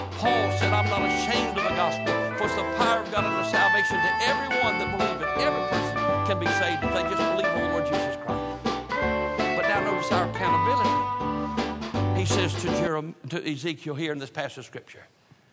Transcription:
Already playing: F#2
0.11 snare
0.23 G2 D3 F#3 B3 D4 F#4 G4 D5, brush sweep, kick
0.60 D3 F#3 B3 D4 G4 F#5, snare, hi-hat pedal
0.85 snare
0.97 D2 D3 F#3 B3 D4 G4 F#5, brush sweep, kick
1.33 D3 F#3 B3 D4 G4, snare, hi-hat pedal
1.57 G4 E5, snare
1.69 A2 E3 G3 C4 E4 A4, brush sweep, kick
2.06 E3 G3 C4 E4 A4 D5, snare, hi-hat pedal
2.31 E4 C5
2.43 E2 E3 G3 C4 E4 A4, brush sweep, kick
2.79 E3 G3 C4 E4 A4, snare, hi-hat pedal
3.05 snare
3.16 A2 C#3 E3 A3 C#4 E4 G4 E5, brush sweep, kick
3.53 C#3 E3 A3 C#4 G4 A4 A5, snare, hi-hat pedal
3.77 snare
3.90 E2 C#3 E3 A3 C#4 G4 A4 A5, brush sweep, kick
4.26 C#3 E3 A3 C#4 G4, snare, hi-hat pedal
4.50 A4 F#5, snare
4.62 D2 D3 A3 C4 F#4 A4, brush sweep, kick
4.87 kick
4.99 C2 D3 A3 C4 F#4 A4 E5, snare, hi-hat pedal
5.23 F#4 D5
5.35 B1 D3 A3 C4 F#4 A4, brush sweep, kick
5.72 A1 D3 A3 C4 F#4 A4, snare, hi-hat pedal
5.96 D4 D5, snare
6.08 G1 G3 B3 E4 G4, brush sweep, kick
6.45 G3 B3 E4 G4 G5, snare, hi-hat pedal
6.70 snare
6.82 D2 G3 B3 E4 G4 E5, brush sweep, kick
7.06 E4 E5
7.18 G3 B3 E4 G4, snare, hi-hat pedal
7.43 D4 D5, snare
7.55 E1 E3 B3 D4 G4 D5, brush sweep, kick
7.92 E3 B3 D4 G4, snare, hi-hat pedal
8.28 B1 E3 B3 D4 G4, brush sweep, kick
8.64 E3 B3 D4 G4, snare, hi-hat pedal
8.89 D4 C5, snare
9.01 D2 D3 A3 C4 F#4 A4, brush sweep, kick
9.37 D3 A3 C4 F#4 A4 E5, snare, hi-hat pedal
9.62 E4 D5, snare
9.74 B1 D3 A3 C4 D4 F#4 A4 C5, brush sweep, kick
10.10 A1 D3 A3 C4 F#4 A4, snare, hi-hat pedal
10.35 B3 B4
10.46 G1 D3 G3 B3 D4 G4, brush sweep, kick
10.83 D3 G3 B3 D4 G4, snare, hi-hat pedal
11.20 D2 D3 G3 B3 D4 G4, brush sweep, kick
11.57 D3 G3 B3 D4 G4, snare, hi-hat pedal
11.81 snare
11.94 G1 D3 F#3 B3 D4 G4, brush sweep, kick, snare
12.30 D3 F#3 B3 D4 G4, kick, snare, hi-hat pedal
12.54 snare
12.66 D2 D3 F#3 B3 D4 G4 D5, brush sweep, kick, snare

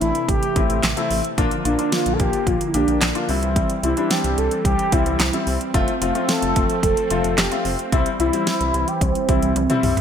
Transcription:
Already playing: C3 E3 A3 C4 E4
0.01 A1 E4, closed hi-hat
0.15 closed hi-hat
0.28 A1 G4, kick, closed hi-hat
0.43 closed hi-hat
0.56 A1 A3 C4 E4, kick, closed hi-hat
0.70 A1, closed hi-hat
0.83 A1, snare, clap, closed hi-hat
0.97 A3 C4 E4, closed hi-hat
1.11 A1, open hi-hat
1.25 closed hi-hat
1.38 A#1 D3 F3 A#3 D4 F4, kick, closed hi-hat
1.51 closed hi-hat
1.65 A#1 A#3 D4 F4, closed hi-hat
1.79 A#3 D4 F4, closed hi-hat
1.92 F4, snare, closed hi-hat
2.06 A#1, closed hi-hat
2.13 A4
2.20 A#1 G4, kick, closed hi-hat
2.33 closed hi-hat
2.47 A#1 F4, kick, closed hi-hat
2.61 closed hi-hat
2.67 E4
2.74 A#1 A#3 D4 G4, closed hi-hat
2.88 A#1, closed hi-hat
3.01 A#1, snare, clap, closed hi-hat
3.15 A#3 D4 F4, closed hi-hat
3.29 C2 E3 G3 C4 E4, open hi-hat
3.43 closed hi-hat
3.56 kick, closed hi-hat
3.70 closed hi-hat
3.83 C2 G3 C4 E4, closed hi-hat
3.97 G3 C4 D4, closed hi-hat
4.11 G4, snare, closed hi-hat
4.24 C2, closed hi-hat
4.38 C2 A4, closed hi-hat
4.51 closed hi-hat
4.65 C2 G4, kick, closed hi-hat
4.79 closed hi-hat
4.92 C2 G3 C4 E4, kick, closed hi-hat
5.06 C2, closed hi-hat
5.20 C2, snare, clap, closed hi-hat
5.33 G3 C4 E4, closed hi-hat
5.47 C2, open hi-hat
5.61 closed hi-hat
5.74 F1 F3 A3 C4 F4, kick, closed hi-hat
5.88 closed hi-hat
6.01 F1 A3 C4 F4, closed hi-hat
6.15 A3 C4 F4, closed hi-hat
6.29 A4, snare, closed hi-hat
6.42 F1, closed hi-hat
6.56 F1, kick, closed hi-hat
6.70 closed hi-hat
6.83 F1 A4, kick, closed hi-hat
6.97 closed hi-hat
7.10 F1 A3 C4 F4, closed hi-hat
7.24 F1, closed hi-hat
7.38 F1 G4, snare, clap, closed hi-hat
7.52 A3 C4 F4, closed hi-hat
7.65 F1, open hi-hat
7.79 closed hi-hat
7.92 C2 E3 G3 C4 E4, kick, closed hi-hat
8.06 closed hi-hat
8.20 C2 G3 C4 E4, closed hi-hat
8.33 G3 C4 E4, closed hi-hat
8.47 snare, closed hi-hat
8.61 C2, closed hi-hat
8.74 C2, closed hi-hat
8.88 G4, closed hi-hat
9.01 C2 C4, kick, closed hi-hat
9.15 closed hi-hat
9.29 C2 G3 C4 E4, kick, closed hi-hat
9.42 C2, closed hi-hat
9.56 C2, closed hi-hat, high tom
9.70 G3 C4 E4, closed hi-hat, mid tom
9.83 C2, mid tom, open hi-hat
9.97 closed hi-hat, floor tom

